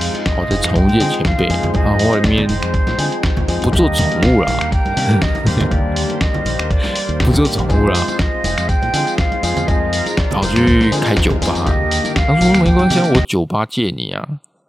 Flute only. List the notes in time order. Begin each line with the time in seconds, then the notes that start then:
Already playing: C5
0.26 D#5
0.76 G5
1.26 F5
1.75 D#5
2.25 D5
2.49 C5
3.73 D#5
4.23 F5
4.73 G5
5.22 D#5
5.47 C5
5.72 D5
6.22 D#5
6.71 D5
7.70 C5
8.19 D#5
8.68 G5
9.18 F5
9.68 D#5
10.17 D5
10.43 C5
11.66 D#5
12.16 F5
12.66 G5
13.15 D#5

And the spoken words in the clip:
哦，在宠物界前辈，然后外面不做宠物啦。不做宠物啦，跑去开酒吧。他说没关系啊，我酒吧借你啊。